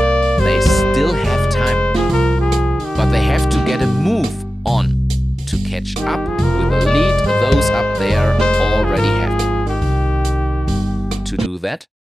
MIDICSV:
0, 0, Header, 1, 6, 480
1, 0, Start_track
1, 0, Key_signature, -3, "minor"
1, 0, Tempo, 429185
1, 1387, Time_signature, 4, 2, 24, 8
1, 12818, End_track
2, 0, Start_track
2, 0, Title_t, "Trumpet"
2, 0, Program_c, 0, 56
2, 0, Note_on_c, 0, 74, 105
2, 443, Note_on_c, 0, 72, 98
2, 460, Note_off_c, 0, 74, 0
2, 747, Note_off_c, 0, 72, 0
2, 755, Note_on_c, 0, 72, 95
2, 1244, Note_on_c, 0, 70, 87
2, 1261, Note_off_c, 0, 72, 0
2, 1395, Note_off_c, 0, 70, 0
2, 1402, Note_on_c, 0, 74, 86
2, 1720, Note_on_c, 0, 72, 105
2, 1737, Note_off_c, 0, 74, 0
2, 2189, Note_off_c, 0, 72, 0
2, 2207, Note_on_c, 0, 68, 81
2, 2350, Note_off_c, 0, 68, 0
2, 2379, Note_on_c, 0, 70, 90
2, 2654, Note_off_c, 0, 70, 0
2, 2694, Note_on_c, 0, 68, 82
2, 3184, Note_on_c, 0, 67, 85
2, 3201, Note_off_c, 0, 68, 0
2, 5080, Note_off_c, 0, 67, 0
2, 6718, Note_on_c, 0, 67, 68
2, 7023, Note_on_c, 0, 68, 74
2, 7040, Note_off_c, 0, 67, 0
2, 7187, Note_on_c, 0, 70, 81
2, 7204, Note_off_c, 0, 68, 0
2, 7492, Note_on_c, 0, 72, 85
2, 7509, Note_off_c, 0, 70, 0
2, 7642, Note_off_c, 0, 72, 0
2, 7673, Note_on_c, 0, 74, 104
2, 8096, Note_off_c, 0, 74, 0
2, 8132, Note_on_c, 0, 72, 97
2, 8409, Note_off_c, 0, 72, 0
2, 8452, Note_on_c, 0, 72, 93
2, 8931, Note_on_c, 0, 70, 76
2, 8948, Note_off_c, 0, 72, 0
2, 9094, Note_on_c, 0, 74, 76
2, 9111, Note_off_c, 0, 70, 0
2, 9391, Note_off_c, 0, 74, 0
2, 9401, Note_on_c, 0, 72, 104
2, 9886, Note_on_c, 0, 68, 87
2, 9902, Note_off_c, 0, 72, 0
2, 10034, Note_off_c, 0, 68, 0
2, 10041, Note_on_c, 0, 70, 96
2, 10357, Note_on_c, 0, 68, 85
2, 10373, Note_off_c, 0, 70, 0
2, 10827, Note_off_c, 0, 68, 0
2, 10833, Note_on_c, 0, 67, 79
2, 12701, Note_off_c, 0, 67, 0
2, 12818, End_track
3, 0, Start_track
3, 0, Title_t, "Tenor saxophone"
3, 0, Program_c, 1, 66
3, 0, Note_on_c, 1, 58, 97
3, 433, Note_on_c, 1, 55, 84
3, 450, Note_off_c, 1, 58, 0
3, 718, Note_off_c, 1, 55, 0
3, 725, Note_on_c, 1, 55, 86
3, 1239, Note_off_c, 1, 55, 0
3, 1239, Note_on_c, 1, 55, 67
3, 1397, Note_off_c, 1, 55, 0
3, 1401, Note_on_c, 1, 56, 90
3, 1706, Note_off_c, 1, 56, 0
3, 1706, Note_on_c, 1, 56, 85
3, 2170, Note_off_c, 1, 56, 0
3, 2177, Note_on_c, 1, 53, 78
3, 2333, Note_off_c, 1, 53, 0
3, 2339, Note_on_c, 1, 53, 81
3, 2632, Note_off_c, 1, 53, 0
3, 2649, Note_on_c, 1, 53, 68
3, 3122, Note_on_c, 1, 51, 68
3, 3139, Note_off_c, 1, 53, 0
3, 5049, Note_off_c, 1, 51, 0
3, 6678, Note_on_c, 1, 51, 63
3, 7000, Note_on_c, 1, 53, 68
3, 7016, Note_off_c, 1, 51, 0
3, 7168, Note_off_c, 1, 53, 0
3, 7168, Note_on_c, 1, 53, 79
3, 7484, Note_on_c, 1, 56, 85
3, 7501, Note_off_c, 1, 53, 0
3, 7638, Note_off_c, 1, 56, 0
3, 7656, Note_on_c, 1, 56, 86
3, 8087, Note_off_c, 1, 56, 0
3, 8111, Note_on_c, 1, 56, 84
3, 8398, Note_off_c, 1, 56, 0
3, 8431, Note_on_c, 1, 56, 81
3, 8918, Note_on_c, 1, 55, 74
3, 8935, Note_off_c, 1, 56, 0
3, 9066, Note_on_c, 1, 56, 80
3, 9082, Note_off_c, 1, 55, 0
3, 9377, Note_off_c, 1, 56, 0
3, 9382, Note_on_c, 1, 56, 86
3, 9865, Note_on_c, 1, 53, 80
3, 9882, Note_off_c, 1, 56, 0
3, 10021, Note_off_c, 1, 53, 0
3, 10027, Note_on_c, 1, 53, 72
3, 10346, Note_off_c, 1, 53, 0
3, 10346, Note_on_c, 1, 53, 78
3, 10794, Note_off_c, 1, 53, 0
3, 10800, Note_on_c, 1, 51, 64
3, 12685, Note_off_c, 1, 51, 0
3, 12818, End_track
4, 0, Start_track
4, 0, Title_t, "Upright bass"
4, 0, Program_c, 2, 32
4, 0, Note_on_c, 2, 36, 82
4, 382, Note_off_c, 2, 36, 0
4, 418, Note_on_c, 2, 31, 85
4, 1337, Note_off_c, 2, 31, 0
4, 1379, Note_on_c, 2, 29, 82
4, 2297, Note_off_c, 2, 29, 0
4, 2339, Note_on_c, 2, 36, 86
4, 3089, Note_off_c, 2, 36, 0
4, 3299, Note_on_c, 2, 36, 93
4, 4049, Note_off_c, 2, 36, 0
4, 4258, Note_on_c, 2, 31, 85
4, 5176, Note_off_c, 2, 31, 0
4, 5219, Note_on_c, 2, 36, 93
4, 5969, Note_off_c, 2, 36, 0
4, 6017, Note_on_c, 2, 37, 50
4, 6173, Note_off_c, 2, 37, 0
4, 6182, Note_on_c, 2, 31, 78
4, 7098, Note_off_c, 2, 31, 0
4, 7138, Note_on_c, 2, 29, 91
4, 8056, Note_off_c, 2, 29, 0
4, 8099, Note_on_c, 2, 32, 78
4, 9017, Note_off_c, 2, 32, 0
4, 9053, Note_on_c, 2, 29, 89
4, 9974, Note_off_c, 2, 29, 0
4, 10017, Note_on_c, 2, 32, 89
4, 10936, Note_off_c, 2, 32, 0
4, 10977, Note_on_c, 2, 36, 88
4, 11897, Note_off_c, 2, 36, 0
4, 11935, Note_on_c, 2, 31, 82
4, 12688, Note_off_c, 2, 31, 0
4, 12735, Note_on_c, 2, 34, 71
4, 12818, Note_off_c, 2, 34, 0
4, 12818, End_track
5, 0, Start_track
5, 0, Title_t, "Muted upright bass strokes"
5, 3130, Note_on_c, 9, 29, 42
5, 3242, Note_off_c, 9, 29, 0
5, 12818, End_track
6, 0, Start_track
6, 0, Title_t, "Drums"
6, 250, Note_on_c, 9, 46, 37
6, 362, Note_off_c, 9, 46, 0
6, 423, Note_on_c, 9, 36, 35
6, 425, Note_on_c, 9, 46, 42
6, 535, Note_off_c, 9, 36, 0
6, 537, Note_off_c, 9, 46, 0
6, 735, Note_on_c, 9, 36, 73
6, 738, Note_on_c, 9, 51, 71
6, 847, Note_off_c, 9, 36, 0
6, 850, Note_off_c, 9, 51, 0
6, 1218, Note_on_c, 9, 46, 34
6, 1330, Note_off_c, 9, 46, 0
6, 1384, Note_on_c, 9, 36, 34
6, 1391, Note_on_c, 9, 46, 42
6, 1496, Note_off_c, 9, 36, 0
6, 1503, Note_off_c, 9, 46, 0
6, 1862, Note_on_c, 9, 42, 51
6, 1974, Note_off_c, 9, 42, 0
6, 2175, Note_on_c, 9, 46, 39
6, 2176, Note_on_c, 9, 38, 39
6, 2286, Note_off_c, 9, 46, 0
6, 2287, Note_off_c, 9, 38, 0
6, 2343, Note_on_c, 9, 36, 30
6, 2344, Note_on_c, 9, 46, 46
6, 2455, Note_off_c, 9, 36, 0
6, 2456, Note_off_c, 9, 46, 0
6, 2818, Note_on_c, 9, 42, 57
6, 2820, Note_on_c, 9, 37, 54
6, 2930, Note_off_c, 9, 42, 0
6, 2931, Note_off_c, 9, 37, 0
6, 3129, Note_on_c, 9, 46, 33
6, 3241, Note_off_c, 9, 46, 0
6, 3302, Note_on_c, 9, 36, 30
6, 3303, Note_on_c, 9, 46, 40
6, 3413, Note_off_c, 9, 36, 0
6, 3415, Note_off_c, 9, 46, 0
6, 3783, Note_on_c, 9, 42, 52
6, 3894, Note_off_c, 9, 42, 0
6, 3944, Note_on_c, 9, 38, 30
6, 4056, Note_off_c, 9, 38, 0
6, 4100, Note_on_c, 9, 38, 42
6, 4212, Note_off_c, 9, 38, 0
6, 4262, Note_on_c, 9, 36, 30
6, 4265, Note_on_c, 9, 46, 43
6, 4374, Note_off_c, 9, 36, 0
6, 4377, Note_off_c, 9, 46, 0
6, 4739, Note_on_c, 9, 42, 46
6, 4740, Note_on_c, 9, 37, 58
6, 4851, Note_off_c, 9, 42, 0
6, 4852, Note_off_c, 9, 37, 0
6, 5223, Note_on_c, 9, 36, 31
6, 5225, Note_on_c, 9, 46, 43
6, 5335, Note_off_c, 9, 36, 0
6, 5337, Note_off_c, 9, 46, 0
6, 5705, Note_on_c, 9, 42, 56
6, 5817, Note_off_c, 9, 42, 0
6, 6022, Note_on_c, 9, 46, 37
6, 6134, Note_off_c, 9, 46, 0
6, 6182, Note_on_c, 9, 36, 35
6, 6182, Note_on_c, 9, 46, 48
6, 6294, Note_off_c, 9, 36, 0
6, 6294, Note_off_c, 9, 46, 0
6, 6666, Note_on_c, 9, 42, 52
6, 6667, Note_on_c, 9, 37, 60
6, 6778, Note_off_c, 9, 42, 0
6, 6779, Note_off_c, 9, 37, 0
6, 7141, Note_on_c, 9, 36, 33
6, 7143, Note_on_c, 9, 46, 42
6, 7253, Note_off_c, 9, 36, 0
6, 7254, Note_off_c, 9, 46, 0
6, 7615, Note_on_c, 9, 42, 52
6, 7727, Note_off_c, 9, 42, 0
6, 7930, Note_on_c, 9, 46, 37
6, 8042, Note_off_c, 9, 46, 0
6, 8096, Note_on_c, 9, 46, 43
6, 8098, Note_on_c, 9, 36, 33
6, 8208, Note_off_c, 9, 46, 0
6, 8210, Note_off_c, 9, 36, 0
6, 8411, Note_on_c, 9, 36, 67
6, 8411, Note_on_c, 9, 51, 65
6, 8522, Note_off_c, 9, 36, 0
6, 8523, Note_off_c, 9, 51, 0
6, 8890, Note_on_c, 9, 46, 37
6, 9001, Note_off_c, 9, 46, 0
6, 9058, Note_on_c, 9, 36, 30
6, 9060, Note_on_c, 9, 46, 41
6, 9170, Note_off_c, 9, 36, 0
6, 9172, Note_off_c, 9, 46, 0
6, 9376, Note_on_c, 9, 38, 36
6, 9487, Note_off_c, 9, 38, 0
6, 9545, Note_on_c, 9, 42, 52
6, 9657, Note_off_c, 9, 42, 0
6, 10021, Note_on_c, 9, 36, 33
6, 10027, Note_on_c, 9, 46, 48
6, 10133, Note_off_c, 9, 36, 0
6, 10139, Note_off_c, 9, 46, 0
6, 10504, Note_on_c, 9, 42, 51
6, 10505, Note_on_c, 9, 37, 60
6, 10616, Note_off_c, 9, 42, 0
6, 10617, Note_off_c, 9, 37, 0
6, 10813, Note_on_c, 9, 46, 34
6, 10925, Note_off_c, 9, 46, 0
6, 10979, Note_on_c, 9, 36, 28
6, 10981, Note_on_c, 9, 46, 41
6, 11090, Note_off_c, 9, 36, 0
6, 11093, Note_off_c, 9, 46, 0
6, 11461, Note_on_c, 9, 42, 57
6, 11573, Note_off_c, 9, 42, 0
6, 11941, Note_on_c, 9, 36, 34
6, 11945, Note_on_c, 9, 46, 51
6, 12053, Note_off_c, 9, 36, 0
6, 12057, Note_off_c, 9, 46, 0
6, 12428, Note_on_c, 9, 42, 52
6, 12429, Note_on_c, 9, 37, 58
6, 12540, Note_off_c, 9, 42, 0
6, 12541, Note_off_c, 9, 37, 0
6, 12734, Note_on_c, 9, 38, 47
6, 12818, Note_off_c, 9, 38, 0
6, 12818, End_track
0, 0, End_of_file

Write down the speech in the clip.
They still have time. But they have to get a move on to catch up with the lead those up there already have. To do that,